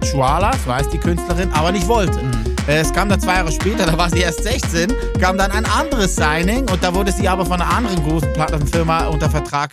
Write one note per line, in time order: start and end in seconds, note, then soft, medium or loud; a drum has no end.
0.02 0.09 A#3 loud
0.02 0.29 C5 medium
0.02 kick loud
0.02 closed hi-hat medium
0.15 0.22 C4 medium
0.15 closed hi-hat soft
0.28 0.38 A#1 medium
0.28 0.32 C#4 medium
0.28 closed hi-hat medium
0.40 0.51 G#1 medium
0.40 0.48 F4 loud
0.40 kick medium
0.40 closed hi-hat medium
0.53 0.64 A#3 medium
0.53 kick loud
0.53 clap loud
0.53 closed hi-hat medium
0.66 0.73 C4 loud
0.66 closed hi-hat soft
0.79 0.89 A#1 medium
0.79 0.90 C#4 medium
0.79 1.06 G#4 medium
0.79 closed hi-hat medium
0.92 1.02 A#1 medium
0.92 0.99 F4 medium
0.92 closed hi-hat medium
1.05 1.12 A#3 loud
1.05 kick loud
1.05 closed hi-hat medium
1.17 1.25 C4 loud
1.17 1.54 F4 medium
1.17 closed hi-hat soft
1.30 1.41 A#1 loud
1.30 1.35 C#4 medium
1.30 closed hi-hat medium
1.43 1.54 A#1 medium
1.43 1.50 F4 loud
1.43 closed hi-hat medium
1.56 1.67 A#3 medium
1.56 kick loud
1.56 clap loud
1.56 closed hi-hat medium
1.69 1.76 C4 loud
1.69 1.96 F4 loud
1.69 closed hi-hat soft
1.82 1.92 A#1 loud
1.82 1.89 C#4 loud
1.82 closed hi-hat loud
1.94 2.05 A#1 medium
1.94 2.01 F4 medium
1.94 closed hi-hat medium
2.07 2.14 G#3 loud
2.07 2.35 G#4 loud
2.07 kick loud
2.07 closed hi-hat medium
2.20 2.27 A#3 medium
2.20 closed hi-hat soft
2.33 2.43 F#1 medium
2.33 2.37 C#4 medium
2.33 closed hi-hat medium
2.46 2.56 C#2 medium
2.46 2.53 F#4 loud
2.46 closed hi-hat soft
2.58 2.69 G#3 medium
2.58 kick loud
2.58 clap loud
2.58 closed hi-hat soft
2.71 2.78 A#3 loud
2.71 closed hi-hat soft
2.84 2.95 F#1 medium
2.84 2.95 C#4 loud
2.84 3.11 F4 medium
2.84 closed hi-hat medium
2.97 3.07 F#1 medium
2.97 3.04 F#4 medium
2.97 closed hi-hat soft
3.10 3.17 G#3 loud
3.10 kick loud
3.10 closed hi-hat medium
3.23 3.30 A#3 medium
3.23 3.59 D#4 medium
3.23 closed hi-hat soft
3.35 3.46 F#1 medium
3.35 3.40 C#4 medium
3.35 closed hi-hat medium
3.48 3.59 F#1 medium
3.48 3.55 F#4 loud
3.48 closed hi-hat medium
3.61 3.72 G#3 medium
3.61 kick loud
3.61 clap loud
3.61 closed hi-hat medium
3.74 3.81 A#3 loud
3.74 4.01 D#4 loud
3.74 closed hi-hat soft
3.87 3.97 F#1 medium
3.87 3.94 C#4 loud
3.87 closed hi-hat medium
3.99 4.10 F#1 medium
3.99 4.07 F#4 medium
3.99 closed hi-hat medium
4.12 4.19 G#3 loud
4.12 4.40 A#4 loud
4.12 kick loud
4.12 closed hi-hat soft
4.25 4.32 A#3 medium
4.25 closed hi-hat soft
4.38 4.48 F#1 medium
4.38 4.42 C#4 medium
4.38 closed hi-hat medium
4.51 4.61 C#2 medium
4.51 4.58 F#4 loud
4.51 kick medium
4.51 closed hi-hat medium
4.64 4.74 G#3 medium
4.64 kick loud
4.64 clap loud
4.64 closed hi-hat soft
4.76 4.83 A#3 loud
4.76 closed hi-hat soft
4.89 5.00 F#1 loud
4.89 5.00 C#4 loud
4.89 5.17 A#4 medium
4.89 closed hi-hat medium
5.02 5.13 F#1 medium
5.02 5.09 F#4 medium
5.02 closed hi-hat soft
5.15 5.22 G#3 loud
5.15 kick loud
5.15 closed hi-hat soft
5.28 5.35 A#3 loud
5.28 5.64 C#5 medium
5.28 closed hi-hat soft
5.41 5.51 F#1 medium
5.41 5.45 C#4 medium
5.41 closed hi-hat medium
5.53 5.64 C#2 medium
5.53 5.60 F#4 loud
5.53 closed hi-hat medium
5.66 5.77 G#3 medium
5.66 kick loud
5.66 clap loud
5.66 closed hi-hat soft
5.79 5.86 A#3 loud
5.79 6.06 C#5 medium
5.79 closed hi-hat soft
5.92 6.02 F#1 loud
5.92 5.99 C#4 loud
5.92 closed hi-hat medium
6.05 6.15 F#1 medium
6.05 6.12 F#4 medium
6.05 closed hi-hat soft
6.17 6.25 A#3 loud
6.17 6.45 A#4 loud
6.17 kick loud
6.17 closed hi-hat medium
6.30 6.37 C4 medium
6.30 closed hi-hat soft
6.43 6.54 A#1 medium
6.43 6.47 C#4 medium
6.43 closed hi-hat medium
6.56 6.66 G#1 medium
6.56 6.63 F4 loud
6.56 closed hi-hat soft
6.69 6.79 A#3 medium
6.69 kick loud
6.69 clap loud
6.69 closed hi-hat soft
6.82 6.89 C4 loud
6.82 closed hi-hat soft
6.94 7.05 A#1 medium
6.94 7.05 C#4 loud
6.94 7.22 F4 medium
6.94 closed hi-hat medium
7.07 7.18 A#1 medium
7.07 7.14 F4 medium
7.07 closed hi-hat soft
7.20 7.27 A#3 loud
7.20 kick loud
7.20 closed hi-hat soft
7.33 7.40 C4 loud
7.33 7.69 F4 medium
7.33 closed hi-hat soft
7.46 7.56 A#1 loud
7.46 7.50 C#4 medium
7.46 closed hi-hat medium
7.58 7.69 A#1 medium
7.58 7.66 F4 loud
7.58 closed hi-hat soft
7.71 7.82 A#3 medium
7.71 kick loud
7.71 clap loud
7.71 closed hi-hat soft
7.84 7.91 C4 loud
7.84 8.11 F4 loud
7.84 closed hi-hat soft
7.97 8.07 A#1 loud
7.97 8.04 C#4 loud
7.97 closed hi-hat medium
8.10 8.20 A#1 medium
8.10 8.17 F4 medium
8.10 closed hi-hat medium
8.23 8.30 A#3 loud
8.23 8.50 C5 loud
8.23 kick loud
8.23 closed hi-hat soft
8.35 8.43 C4 medium
8.35 closed hi-hat soft
8.48 8.59 A#1 medium
8.48 8.52 C#4 medium
8.48 closed hi-hat medium
8.61 8.72 G#1 medium
8.61 8.68 F4 loud
8.61 kick medium
8.61 closed hi-hat medium
8.74 8.85 A#3 medium
8.74 kick loud
8.74 clap loud
8.74 closed hi-hat soft
8.87 8.94 C4 loud
8.87 closed hi-hat soft
8.99 9.10 A#1 medium
8.99 9.10 C#4 loud
8.99 9.27 G#4 medium
8.99 closed hi-hat medium
9.12 9.23 A#1 medium
9.12 9.19 F4 medium
9.12 closed hi-hat soft
9.25 9.32 A#3 loud
9.25 kick loud
9.25 closed hi-hat medium
9.38 9.45 C4 medium
9.38 9.50 F4 medium
9.38 closed hi-hat soft